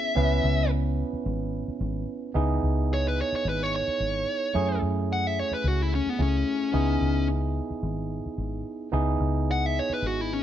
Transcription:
0.00 0.12 B3 medium
0.00 0.12 C#4 medium
0.00 0.12 E4 medium
0.00 0.12 G#4 medium
0.00 0.70 E5 loud
0.15 0.39 C#2 loud
0.15 2.31 B3 medium
0.15 2.31 C#4 medium
0.15 2.31 E4 medium
0.15 2.32 B4 medium
0.44 1.02 C#2 loud
1.13 muted fingered electric bass stroke soft
1.26 1.61 G#1 loud
1.68 muted fingered electric bass stroke soft
1.81 2.03 G#1 loud
2.34 2.58 C#2 medium
2.34 4.50 B3 medium
2.34 4.50 D#4 medium
2.34 4.50 E4 medium
2.34 4.51 G#4 medium
2.63 3.21 C#2 medium
2.94 3.06 C#5 medium
3.08 3.19 B4 medium
3.21 3.34 C#5 medium
3.33 3.46 C#5 medium
3.33 muted fingered electric bass stroke soft
3.45 3.80 G#1 medium
3.45 3.63 B4 medium
3.63 3.74 C#5 medium
3.76 4.80 C#5 medium
3.88 muted fingered electric bass stroke soft
4.00 4.23 G#1 medium
4.54 4.78 F#2 loud
4.54 6.15 A3 medium
4.54 6.16 C#4 medium
4.54 6.16 E4 medium
4.54 6.16 G#4 medium
4.82 5.40 F#2 medium
5.13 5.27 F#5 medium
5.27 5.38 E5 medium
5.39 5.52 C#5 medium
5.51 5.65 B4 medium
5.51 muted fingered electric bass stroke soft
5.64 5.99 C#2 medium
5.64 5.80 F#4 medium
5.82 5.93 E4 medium
5.95 6.09 C#4 medium
6.06 6.20 B3 medium
6.06 muted fingered electric bass stroke soft
6.18 6.42 C#2 medium
6.18 6.73 A3 soft
6.18 6.73 C#4 soft
6.18 7.27 C#4 medium
6.18 6.72 E4 soft
6.18 6.73 G#4 medium
6.73 6.97 C#2 loud
6.73 8.88 B3 medium
6.73 8.88 D#4 medium
6.73 8.89 E4 medium
6.73 8.89 G#4 medium
7.01 7.59 C#2 medium
7.70 muted fingered electric bass stroke soft
7.83 8.18 G#1 medium
8.26 muted fingered electric bass stroke soft
8.38 8.61 G#1 medium
8.92 9.16 C#2 loud
8.92 10.42 B3 medium
8.92 10.42 D#4 medium
8.92 10.42 E4 medium
8.92 10.42 G#4 medium
9.20 9.79 C#2 medium
9.51 9.66 F#5 medium
9.66 9.79 E5 medium
9.79 9.91 C#5 medium
9.90 10.04 B4 medium
9.90 muted fingered electric bass stroke soft
10.02 10.38 G#1 medium
10.07 10.21 F#4 medium
10.21 10.31 E4 medium
10.33 10.42 C#4 medium

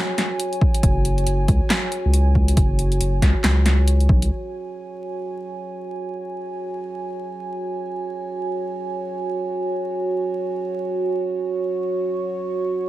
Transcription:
0.00 4.27 F#4 medium
0.00 4.27 C#5 medium
0.00 4.30 G#5 medium
0.18 snare medium
0.18 closed hi-hat soft
0.40 closed hi-hat medium
0.53 closed hi-hat soft
0.61 kick loud
0.74 closed hi-hat medium
0.83 1.26 F#1 loud
0.83 kick loud
0.83 closed hi-hat medium
1.05 closed hi-hat medium
1.18 closed hi-hat soft
1.27 1.47 F#1 medium
1.27 closed hi-hat medium
1.48 1.60 C#2 loud
1.48 kick loud
1.48 closed hi-hat medium
1.70 snare loud
1.70 clap medium
1.70 closed hi-hat medium
1.92 closed hi-hat medium
2.05 2.56 C#2 loud
2.14 closed hi-hat medium
2.35 kick medium
2.48 closed hi-hat medium
2.57 2.99 F#1 loud
2.57 kick loud
2.57 closed hi-hat medium
2.79 closed hi-hat medium
2.92 closed hi-hat soft
3.01 3.21 F#1 medium
3.01 closed hi-hat medium
3.22 3.34 C#2 loud
3.22 kick medium
3.22 snare medium
3.22 closed hi-hat medium
3.44 4.08 C#2 medium
3.44 snare loud
3.44 clap medium
3.44 closed hi-hat medium
3.66 snare medium
3.66 closed hi-hat medium
3.88 closed hi-hat medium
4.00 closed hi-hat soft
4.09 4.24 B1 loud
4.09 kick loud
4.22 4.30 C#2 loud
4.22 closed hi-hat medium
4.31 12.89 F#4 medium
4.31 12.89 C#5 medium
4.31 11.25 G#5 medium
11.26 12.89 C#6 medium

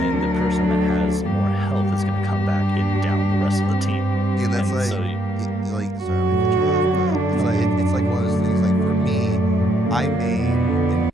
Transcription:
0.00 0.10 D2 soft
0.00 0.14 F3 soft
0.00 0.12 C4 soft
0.00 0.65 A#4 medium
0.11 1.28 D2 soft
0.11 1.26 F#3 soft
0.11 1.24 D4 soft
0.68 1.27 A4 soft
1.25 5.83 G2 soft
1.25 5.78 G3 soft
1.25 2.33 A#3 soft
1.25 5.45 G4 soft
2.46 3.68 D4 soft
3.67 4.88 C4 soft
4.86 6.03 A#3 soft
6.03 6.32 F#2 soft
6.03 10.36 F#2 soft
6.03 7.15 F#4 medium
6.03 10.36 D5 soft
6.31 6.60 A2 soft
6.58 6.87 D3 soft
6.86 7.14 F#3 soft
7.13 7.42 D3 soft
7.13 8.22 D4 soft
7.40 7.70 A2 soft
7.68 7.96 F#2 soft
7.95 8.21 A2 soft
8.22 8.50 D3 soft
8.22 9.87 A3 medium
8.49 8.78 F#3 soft
8.77 9.06 D3 soft
9.04 9.33 A2 soft
9.31 9.61 F#2 soft
9.60 9.88 A2 soft
9.86 10.15 D3 soft
9.86 10.40 A#3 medium
10.14 10.40 F#3 soft
10.40 11.10 F2 soft
10.40 10.69 B2 soft
10.40 11.10 B3 medium
10.40 11.10 D5 soft
10.67 10.95 D3 soft
10.94 11.10 F3 soft

